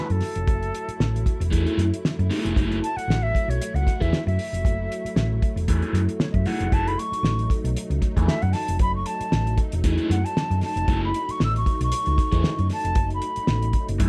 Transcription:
Already playing: F#3 A3 E4 B4
0.10 F#2 A4, closed hi-hat
0.20 snare, open hi-hat
0.35 F1, closed hi-hat
0.47 F#1, kick, closed hi-hat
0.63 closed hi-hat
0.75 closed hi-hat
0.88 muted fingered electric bass stroke, closed hi-hat
1.00 A1, snare
1.16 closed hi-hat
1.26 kick, closed hi-hat
1.40 E1, closed hi-hat
1.51 E2 A3 E4 G#4, kick, closed hi-hat
1.65 A3 E4 G#4, closed hi-hat
1.78 F#2, snare, closed hi-hat
1.94 closed hi-hat
2.05 snare
2.19 F#2, closed hi-hat
2.30 A3 E4 G#4, snare, open hi-hat
2.45 F1, closed hi-hat
2.55 F#1 A3 E4 G#4, kick, closed hi-hat
2.72 closed hi-hat
2.82 A5, closed hi-hat
2.96 F#5, muted fingered electric bass stroke, closed hi-hat
3.08 A1, snare
3.22 E5
3.35 kick, closed hi-hat
3.48 B1 C#5, closed hi-hat
3.61 closed hi-hat
3.74 C#2 F#5, closed hi-hat
3.87 kick, snare, closed hi-hat
4.01 E2 A3 E4 G#4 E5, kick, closed hi-hat
4.13 snare
4.27 F#2 E5, closed hi-hat
4.39 open hi-hat
4.53 F1, closed hi-hat
4.65 F#1, kick, closed hi-hat
4.92 closed hi-hat
5.05 muted fingered electric bass stroke, closed hi-hat
5.16 A1, snare
5.42 kick, closed hi-hat
5.56 E1, closed hi-hat
5.68 E2 A3 E4 G#4, kick, closed hi-hat
5.82 A3 E4 G#4, closed hi-hat
5.93 F#2, snare, closed hi-hat
6.09 closed hi-hat
6.20 C#5, snare
6.31 F#2 D#5 E5, kick, closed hi-hat
6.46 A3 E4 G#4 F#5, snare, open hi-hat
6.60 F1, closed hi-hat
6.72 F#1 A3 D#4 E4 G#4 A5, kick, closed hi-hat
6.87 B5, closed hi-hat
6.98 C#6, closed hi-hat
7.12 muted fingered electric bass stroke, closed hi-hat
7.23 A1, snare
7.39 closed hi-hat
7.50 kick, closed hi-hat
7.64 B1, closed hi-hat
7.77 closed hi-hat
7.90 C#2, closed hi-hat
8.02 kick, snare, closed hi-hat
8.17 E2 A3 E4 G#4, kick, closed hi-hat
8.26 E5, snare
8.42 F#2 F#5, closed hi-hat
8.53 A5, snare, open hi-hat
8.68 F1, closed hi-hat
8.79 F#1 B5, kick, closed hi-hat
8.95 C#6
9.06 A5, closed hi-hat
9.20 muted fingered electric bass stroke, closed hi-hat
9.32 A1, snare
9.47 closed hi-hat
9.58 kick, closed hi-hat
9.72 E1, closed hi-hat
9.84 E2 A3 E4 G#4, kick, closed hi-hat
9.98 A3 E4 G#4, closed hi-hat
10.10 F#2 F#5, snare, closed hi-hat
10.24 A5, closed hi-hat
10.37 snare
10.50 F#2, closed hi-hat
10.61 A5, snare, open hi-hat
10.76 F1, closed hi-hat
10.88 F#1 A3 E4 G#4, kick, closed hi-hat
11.04 B5
11.14 closed hi-hat
11.29 C#6, muted fingered electric bass stroke, closed hi-hat
11.40 A1 E6, snare
11.56 C#6, closed hi-hat
11.66 kick, closed hi-hat
11.81 B1 C#6, closed hi-hat
11.92 closed hi-hat
12.06 C#2, closed hi-hat
12.18 kick, snare, closed hi-hat
12.32 E2 A3 E4 G#4, kick, closed hi-hat
12.44 snare
12.59 F#2, closed hi-hat
12.70 A5, snare, open hi-hat
12.84 F1, closed hi-hat
12.95 F#1, kick, closed hi-hat
13.10 B5, closed hi-hat
13.22 closed hi-hat
13.36 muted fingered electric bass stroke, closed hi-hat
13.47 A1, snare
13.62 closed hi-hat
13.73 kick, closed hi-hat
13.89 F#1, closed hi-hat
13.99 F#2 A3 E4 G#4, kick, closed hi-hat

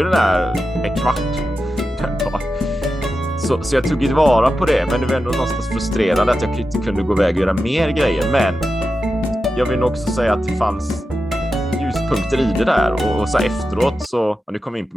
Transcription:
Already playing: E2 C#5
0.13 E3 E4 A4 F#5, high bongo, high conga, maracas
0.33 A1, high bongo, high conga, maracas
0.54 E3 E4 A4 E5, high bongo, high conga, low conga, claves, maracas
0.75 E3 E4 A4, high conga, low conga
0.95 A1 C#5, high bongo, low bongo, high conga, maracas
1.16 A1 D3 D4 B4 D5, high bongo, high conga, maracas
1.37 E1, high bongo, high conga, claves, maracas
1.46 B1
1.56 G#3 G#4 B4, high bongo, high conga, maracas
1.77 E5, high bongo, high conga, claves, maracas
1.98 E1 D3 D4 D5, high bongo, maracas
2.19 D5, high bongo, high conga, maracas
2.40 G#3 G#4 B4, high conga, claves, maracas
2.61 E1, high bongo, low bongo, high conga, maracas
2.81 G#1 C#3 C#4 C#5 D5, high bongo, high conga, maracas
3.02 A1 C#3 C#4 C#5, high bongo, high conga, claves, maracas
3.12 E2
3.23 high bongo, high conga, maracas
3.43 E3 E4 A4, high bongo, high conga, maracas
3.64 A1, high bongo, high conga, maracas
3.84 E3 E4 A4, high bongo, high conga, low conga, claves, maracas
4.05 E3 E4 A4, high bongo, high conga, maracas
4.26 A1, low bongo, high conga, maracas
4.46 A1 C#3 C#4 C#5, low bongo, high conga, maracas
4.67 A1 A4, high bongo, high conga, claves, maracas
4.78 A1
4.87 C#3 C#4 B4 C#5, high bongo, high conga, maracas
4.98 E2
5.09 high bongo, high conga, claves, maracas
5.29 A1 E3 E4 C#5 E5, high bongo, maracas
5.50 C#4 C#5 C#6, high bongo, high conga, maracas
5.70 A3 A4 A5, high conga, claves, maracas
5.82 A1
5.91 high bongo, low bongo, high conga, maracas
6.12 A1 F#3 F#4 F#5, high bongo, high conga, maracas
6.16 A4
6.32 D2 D3 D4 D5, high bongo, high conga, claves, maracas
6.43 D2
6.54 high bongo, high conga, maracas
6.64 A1
6.74 A3 A4 A5, high bongo, high conga, maracas
6.95 D2 F#3 F#4 F#5, high conga, maracas
7.16 high bongo, high conga, low conga, claves, maracas
7.37 D4 D5 D6, high bongo, high conga, low conga, maracas
7.47 D2
7.57 high bongo, low bongo, high conga, maracas
7.78 D2 E3 E4 E5, high bongo, high conga, maracas
7.99 A1 B4, high bongo, high conga, claves, maracas
8.09 A1
8.19 C#3 C#4 C#5, high bongo, high conga, maracas
8.29 E2
8.40 high bongo, high conga, claves, maracas
8.61 A1 E3 E4 E5, high bongo, maracas
8.81 C#4 C#5 C#6, high bongo, high conga, maracas
9.02 A3 A4 A5, high conga, claves, maracas
9.12 A1
9.23 high bongo, low bongo, high conga, maracas
9.44 A1 F#3 F#4 D5 F#5, high bongo, high conga, maracas
9.65 D2 D3 D4 D5, high bongo, high conga, claves, maracas
9.75 D2
9.86 high bongo, high conga, maracas
9.96 A1
10.06 A3 A4 A5, high bongo, high conga, maracas
10.27 D2 F#3 F#4 F#5, high conga, maracas
10.48 high bongo, high conga, low conga, claves, maracas
10.69 D4 D5 D6, high bongo, high conga, maracas
10.79 D2
10.89 high bongo, low bongo, high conga, maracas
11.10 D2 E3 E4 E5, high bongo, high conga, maracas
11.31 A1 E5, high bongo, high conga, claves, maracas
11.41 A1
11.51 C#3 C#4 C#5 F#5, high bongo, high conga, maracas
11.63 E2
11.73 high bongo, high conga, claves, maracas
11.94 A1 E3 E4 E5, high bongo, maracas
12.14 C#4 C#5 E5 C#6, high bongo, high conga, maracas
12.35 A3 A4 A5, high conga, claves, maracas
12.45 A1
12.55 high bongo, low bongo, high conga, maracas
12.77 A1 F#3 F#4 F#5, high bongo, high conga, maracas
12.97 D2 D3 D4 D5 F#5, high bongo, high conga, claves, maracas
13.08 D2
13.18 high bongo, high conga, maracas
13.29 A1
13.39 A3 A4 D5 A5, high bongo, high conga, maracas
13.59 D2 F#3 F#4 F#5, high conga, maracas
13.80 B4, high bongo, high conga, low conga, claves, maracas
14.00 D4 D5 D6, high bongo, high conga, maracas

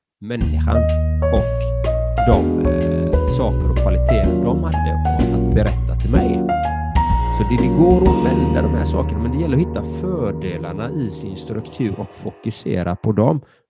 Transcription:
0.41 D#2, kick, open hi-hat
0.75 D#5
0.89 closed hi-hat
1.22 C#5
1.36 A#1, kick, open hi-hat
1.84 D#5, cross-stick, closed hi-hat
2.17 F5, open hi-hat
2.32 E2 G#3 B3 D4 F#4, kick, snare, open hi-hat
2.65 C#5, kick
2.81 closed hi-hat
3.13 D#2 B4, open hi-hat
3.28 B1, kick, open hi-hat
3.60 kick
3.76 D5, cross-stick, closed hi-hat
4.09 E5, open hi-hat
4.23 D#2 F#3 A#3 C#4 F4, kick, open hi-hat
4.72 G#5, closed hi-hat
5.05 F#5, open hi-hat
5.19 A#1 F#3 A#3 C#4 F4, kick, snare, open hi-hat
5.52 kick
5.67 cross-stick, closed hi-hat
6.00 open hi-hat
6.15 D#2 F#3 A#3 C#4 F4 F#5, kick, open hi-hat
6.49 F5
6.63 G#5, closed hi-hat
6.95 E2 A#5, kick, ride
7.10 A#1
7.58 F#3 A#3 C#4 F4, cross-stick, snare, closed hi-hat
7.90 kick, open hi-hat
8.05 D#2 C#3 F#3 F4 A#5, kick, crash
8.38 cymbal swell

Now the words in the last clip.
Människan och de eh, saker och kvaliteter de hade att berätta till mig. Så det, det, går att vända de här sakerna, men det gäller att hitta fördelarna i sin struktur och fokusera på dem.